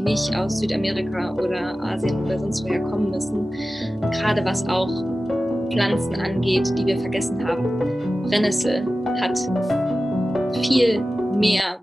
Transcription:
0.06 D2 D5
0.29 A2
0.50 A3
0.74 D4
0.95 F#4
1.18 D4
1.38 F#4 B4
1.60 D4
1.83 A2
2.03 D2 A4
2.25 A3
2.49 A2
2.70 D4 F#4
2.92 F#4
3.15 D4
3.35 F#4
3.58 D4
3.81 A2
4.02 E2 E5
4.23 B2
4.44 G3
4.67 B3
4.87 E4
5.09 B3
5.30 E4 C#5
5.51 B3
5.72 B2
5.92 E2 B4
6.13 G3
6.35 B2
6.56 B3 G4
6.75 E4
6.97 B3
7.17 E4
7.40 B3
7.48 B4
7.58 B2
7.65 A4
7.81 D3 B4
8.04 F#3
8.24 B3
8.43 F#4
8.64 B3
8.86 F#4
9.06 B3 F#5
9.29 F#4
9.48 F#3
9.56 D5
9.70 D3 E5
9.90 B3
10.12 F#3
10.35 F#4 D5
10.56 B3
10.75 F#4
10.96 B3
11.18 F#4
11.40 F#3

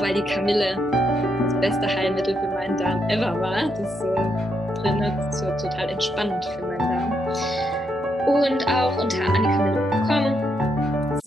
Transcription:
Already playing: C2 D4 A4 F#5 A5
0.00 D5
0.15 A4
0.30 D5
0.45 F#5
0.61 D5
0.77 D4 A4
0.93 B1 G5
1.08 D4 D5
1.23 G4
1.39 B2 D4
1.56 D5
1.70 D4 G5
1.86 D5
2.03 G4
2.19 D5
2.36 G5
2.52 D5
2.69 D4 G4
2.85 A1 A5
3.02 E5
3.18 D5
3.34 A4
3.51 D5
3.68 E5
3.83 D5
4.00 A4
4.17 A1 A5
4.35 E5
4.51 C#5
4.68 A4
4.86 D2 A5
5.01 F#5
5.18 D5
5.33 A4
5.48 D5
5.65 F#5
5.81 D5
5.98 A4
6.13 D5
6.30 F#5
6.46 D5
6.62 A4
6.79 E2 A5
6.95 G5
7.11 C#5
7.26 A4
7.42 C#5
7.58 G5
7.73 C#5
7.88 A4
8.04 C#5
8.20 G5
8.35 C#5
8.51 A4
8.67 F#2 A5
8.83 D5
8.97 A4
9.12 F#3
9.27 G2 B5
9.44 D4 G5
9.59 D5
9.76 D4 B4
9.92 A2 A5
10.08 C#4 E5
10.25 C#5
10.42 C#4 A4
10.60 D2 A5
10.77 D4 F#5
10.93 D5
11.11 D4 A4

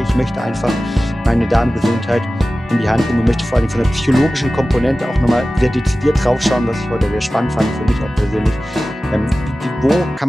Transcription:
0.09 A1 A2 G3 C#4 E4, kick, closed hi-hat
0.23 G3 C#4 E4
0.38 A2 G3 C#4 E4, closed hi-hat
0.54 A1
0.67 A2 G3 C#4 E4, snare, closed hi-hat
0.96 A1 A2 G3 C#4 E4, kick, closed hi-hat
1.11 G3 C#4 E4
1.25 E2, kick, closed hi-hat
1.40 G3 C#4 E4
1.54 E2 A2 G3 C#4 E4, kick, closed hi-hat
1.69 G3 C#4 E4
1.81 G2 A2 G3 C#4, snare, closed hi-hat
1.86 E4
1.98 G3 C#4 E4
2.11 G2 A2 G3 C#4 E4, closed hi-hat
2.41 E1 E3 G3 D4 F#4, kick, closed hi-hat
2.56 G3 D4 F#4
2.69 E3 G3 D4 F#4, closed hi-hat
2.85 E1
2.97 E3 G3 D4 F#4, snare, closed hi-hat
3.26 A1 E3 G3 D4 F#4, kick, closed hi-hat
3.42 G3 D4 F#4
3.55 G1, kick, closed hi-hat
3.71 G3 D4 F#4
3.84 F#1 E3 G3 D4 F#4, kick, closed hi-hat
4.00 G3 D4 F#4
4.12 E3 G3 D4 F#4, snare, closed hi-hat
4.28 G3 D4 F#4
4.42 D#1 E3 G3 D4 F#4, closed hi-hat
4.70 E1 E3 G3 D4 F#4, kick, closed hi-hat
4.99 E3 G3 D4 F#4, closed hi-hat
5.16 E1, kick
5.27 E3 G3 D4 F#4, snare, closed hi-hat
5.57 G1 E3 G3 D4 F#4, kick, closed hi-hat
5.72 G3 D4 F#4
5.85 G1, kick, closed hi-hat
6.02 G3 D4 F#4
6.15 B1 E3 G3 D4 F#4, kick, closed hi-hat
6.31 G3 D4 F#4
6.43 B1 E3 G3 D4 F#4, snare, closed hi-hat
6.58 G3 D4 F#4
6.71 A1 E3 G3 D4 F#4, closed hi-hat
7.01 D2 D3 F#3 B3 E4, kick, closed hi-hat
7.17 F#3 B3 E4
7.30 D3 F#3 B3 E4, closed hi-hat
7.46 D2
7.59 D3 F#3 B3 E4, snare, closed hi-hat
7.87 C#2 D3 F#3 B3 E4, kick, closed hi-hat
8.04 F#3 B3 E4
8.16 B1, kick, snare, closed hi-hat
8.33 F#3 B3 E4
8.45 A1 D3 F#3 B3 E4, kick, closed hi-hat
8.60 F#3 B3 E4
8.73 D3 F#3 B3 E4, snare, closed hi-hat
8.90 F#3 B3 E4
9.03 C#2 D3 F#3 B3 E4, closed hi-hat
9.31 D2 D3 F#3 B3 E4, kick, closed hi-hat
9.47 F#3 B3 E4
9.60 D3 F#3 B3 E4, closed hi-hat
9.77 D2
9.89 D3 F#3 B3 E4, snare, closed hi-hat

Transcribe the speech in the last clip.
ich möchte einfach meine Darmgesundheit in die Hand nehmen und möchte vor allem von der psychologischen Komponente auch nochmal sehr dezidiert draufschauen, was ich heute sehr spannend fand, für mich auch persönlich. Ähm, wie, wo kann